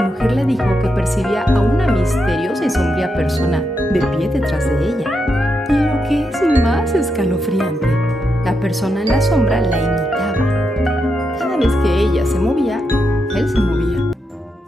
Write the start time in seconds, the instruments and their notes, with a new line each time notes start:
Already playing: ukulele F#4 A#4, vibraphone F#4
0.20 upright bass A#1, ukulele F#4 A#4 D#5 F#5, pedal steel guitar A#4 D#5
0.59 upright bass A#1, ukulele F#4 A#4 F#5, pedal steel guitar A#4 C#5
0.83 ukulele F#4 A#4 D#5 F#5, pedal steel guitar A#4 D#5
1.24 ukulele F#4 A#4, pedal steel guitar C5 F5
1.47 upright bass G#1, ukulele C4 G#4 C5 D#5, vibraphone G#4
1.87 ukulele C4 G#4 D#5, pedal steel guitar C5 D#5
2.10 ukulele C4 G#4 C5 D#5, pedal steel guitar D#5 G#5
2.50 ukulele C4 G#4 D#5
2.75 upright bass D#2, ukulele C4 G#4 C5 D#5, pedal steel guitar D#5 F#5
3.14 upright bass D#2, ukulele C4 G#4 D#5
3.37 ukulele C4 G#4 C5 D#5, vibraphone A#4
3.76 upright bass F2, ukulele C4 G#4 D#5, vibraphone G#4
3.90 upright bass D#2
4.00 upright bass C#2, ukulele C#4 F4 G#4, pedal steel guitar G#4, vibraphone C5
4.06 pedal steel guitar D#5
4.40 ukulele C#4 F4, pedal steel guitar A#4
4.44 pedal steel guitar C#5
4.64 ukulele C#4 F4 G#4
5.05 ukulele C#4, pedal steel guitar D#5 F#5
5.26 upright bass G#1, ukulele C#4 F4 G#4, pedal steel guitar F5 G#5
5.69 upright bass G#1, ukulele C#4, pedal steel guitar D#5 F#5
5.91 ukulele C#4 G#4
6.31 ukulele C#4 F4 C#5, pedal steel guitar C#5 F5
6.50 vibraphone A4
6.54 upright bass D#2, ukulele D#4 G4 A#4 C#5, vibraphone A#4
6.95 ukulele D#4 G4 C#5
7.17 ukulele D#4 G4 A#4 C#5
7.59 ukulele D#4 G4, pedal steel guitar C5 D#5
7.81 upright bass A#1, ukulele D#4 G4 A#4 C#5, pedal steel guitar A#4 C#5
8.20 upright bass A#1, ukulele D#4 G4 C#5
8.44 ukulele D#4 G4 A#4 C#5
8.84 ukulele D#4 G4 C#5
9.07 upright bass G#1, ukulele D#4 G#4 C#5 D#5, pedal steel guitar D#4 A#4, vibraphone C#5
9.49 ukulele D#4 G#4 D#5, pedal steel guitar F#4 A#4
9.72 ukulele D#4 G#4 C#5 D#5, vibraphone A#4, pedal steel guitar D#5 F#5
10.12 ukulele D#4 G#4 D#5, pedal steel guitar C#5 F5
10.34 upright bass G#1, ukulele C4 C5, vibraphone G#4, pedal steel guitar D#5
10.38 ukulele G#4 D#5, pedal steel guitar C5
10.76 upright bass D#2, ukulele C4 G#4 D#5
10.87 pedal steel guitar D#5 F#5
10.98 ukulele C4 C5, pedal steel guitar C5 F#5
11.03 ukulele G#4 D#5
11.09 pedal steel guitar F5
11.41 ukulele C4 G#4 D#5, pedal steel guitar C5 D#5
11.61 upright bass C#2, ukulele C#4 F4 G#4 C#5, vibraphone F4, pedal steel guitar C#5
11.67 pedal steel guitar G#4
12.04 ukulele C#4 F4 C#5
12.29 ukulele C#4 F4 G#4 C#5
12.67 ukulele C#4 F4 C#5
12.90 upright bass G#1, ukulele C#4 F4 G#4 C#5, vibraphone G#4
13.30 upright bass G#1, vibraphone F#4, ukulele C#5
13.35 ukulele C#4
13.54 upright bass A#1, ukulele C#4 F4 G#4 C#5, vibraphone F4
13.94 upright bass G#1, ukulele C#4 F4 C#5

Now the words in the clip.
mujer le dijo que percibía a una misteriosa y sombría persona de pie detrás de ella. Y lo que es más escalofriante, la persona en la sombra la imitaba. Cada vez que ella se movía, él se movía.